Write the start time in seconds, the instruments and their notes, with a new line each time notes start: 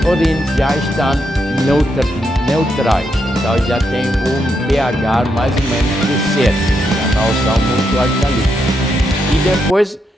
Already playing: picked electric bass D2, clean electric guitar D4
0.02 clean electric guitar A3, lead electric guitar A5, kick, closed hi-hat
0.24 picked electric bass C2, clean electric guitar C3, kick, closed hi-hat
0.47 clean electric guitar G3, lead electric guitar G5, closed hi-hat
0.58 kick
0.69 picked electric bass A1, clean electric guitar D4, snare, closed hi-hat
0.91 clean electric guitar G4, lead electric guitar G5, closed hi-hat
1.02 picked electric bass E2
1.13 clean electric guitar G3, kick, closed hi-hat
1.35 picked electric bass G2, clean electric guitar G4, kick, closed hi-hat
1.56 clean electric guitar D4, snare, closed hi-hat
1.69 picked electric bass C2
1.79 clean electric guitar G3, kick, closed hi-hat
2.02 picked electric bass F2, clean electric guitar F3, lead electric guitar C5, kick, closed hi-hat
2.23 clean electric guitar C4, lead electric guitar A4, closed hi-hat
2.36 kick
2.47 picked electric bass D2, clean electric guitar F4, snare, closed hi-hat
2.69 clean electric guitar A4, lead electric guitar B4, closed hi-hat
2.80 picked electric bass A2
2.89 clean electric guitar C4, lead electric guitar C5, kick, closed hi-hat
3.12 picked electric bass C2, clean electric guitar A4, lead electric guitar F5, kick, closed hi-hat
3.36 clean electric guitar F4, lead electric guitar E5, snare, closed hi-hat
3.46 picked electric bass F2
3.58 clean electric guitar C4, lead electric guitar F5, kick, closed hi-hat
3.80 picked electric bass G2, clean electric guitar G3, lead electric guitar G5, kick, closed hi-hat
4.03 clean electric guitar B3, closed hi-hat
4.14 kick
4.25 picked electric bass E2, clean electric guitar D4, snare, closed hi-hat
4.49 clean electric guitar A4, closed hi-hat
4.59 picked electric bass B2
4.70 clean electric guitar B3, kick, snare
4.92 picked electric bass D2, clean electric guitar A4, high tom
5.14 clean electric guitar D4, mid tom
5.25 picked electric bass G2, mid tom
5.36 clean electric guitar B3, floor tom
5.48 floor tom
5.57 distorted electric guitar G2 D3 G3 B3 D4, picked electric bass G2, string section G4 B4 D5 B5, kick, crash
5.80 kick, open hi-hat
5.90 picked electric bass G2
6.01 distorted electric guitar G2 D3 G3 B3 D4, lead electric guitar G5, snare, open hi-hat
6.23 distorted electric guitar G2 D3 G3 B3 D4, picked electric bass G3, snare, open hi-hat
6.42 distorted electric guitar G2 D3 G3, lead electric guitar A5, kick, open hi-hat
6.47 distorted electric guitar B3 D4
6.59 picked electric bass E2
6.68 kick, open hi-hat
6.83 lead electric guitar F#5 G5
6.91 picked electric bass D2, distorted electric guitar G2 D3 G3 B3 D4, snare, open hi-hat
7.11 picked electric bass C2, distorted electric guitar C3 G3 C4 E4, string section C5 E5 C6, kick, crash
7.24 snare
7.29 lead electric guitar E5
7.34 distorted electric guitar C3 G3 C4 E4
7.56 picked electric bass G2, kick, open hi-hat
7.76 distorted electric guitar C3 G3 C4 E4, lead electric guitar E5, snare, open hi-hat
7.92 picked electric bass C2
7.99 distorted electric guitar C3 G3 C4 E4, open hi-hat
8.23 picked electric bass C2, distorted electric guitar C3 G3 C4 E4, kick, open hi-hat
8.45 kick, open hi-hat
8.58 picked electric bass C2
8.65 distorted electric guitar C3 G3 C4 E4, snare, open hi-hat
8.88 picked electric bass A1, distorted electric guitar C3 G3 C4 E4, open hi-hat
9.00 kick, snare
9.10 picked electric bass G1, distorted electric guitar G2 D3 G3 B3 D4, string section B4 D5 B5, kick, crash
9.32 kick, open hi-hat
9.47 picked electric bass G1
9.53 distorted electric guitar G2 D3 G3 B3 D4, lead electric guitar G5, snare, open hi-hat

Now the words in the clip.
urinas já estão neutrais. Então já tem um pH mais ou menos de 7, já não são muito alcalinos. E depois,